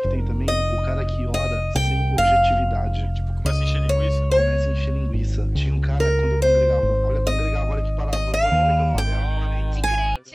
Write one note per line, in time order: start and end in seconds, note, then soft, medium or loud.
0.00 0.21 C5 medium
0.04 1.71 F1 medium
0.21 0.43 A#4 medium
0.48 1.29 D#5 medium
1.34 1.73 D#5 medium
1.75 2.15 C2 medium
1.75 2.18 G5 medium
2.17 3.40 F1 medium
2.17 3.45 F5 medium
3.45 5.10 C#2 medium
3.45 3.89 D#5 medium
3.89 4.30 C#5 medium
4.31 5.11 C#5 medium
5.14 5.53 G#1 medium
5.55 6.78 C#2 medium
6.00 6.42 A#4 medium
6.42 7.28 C5 medium
6.83 8.48 G#1 medium
7.27 8.11 D#5 medium
8.13 8.33 D#5 medium
8.34 8.98 F5 medium
8.52 8.92 D#2 medium
8.94 10.16 G#1 medium
8.94 9.83 G5 medium
9.84 10.16 G#5 medium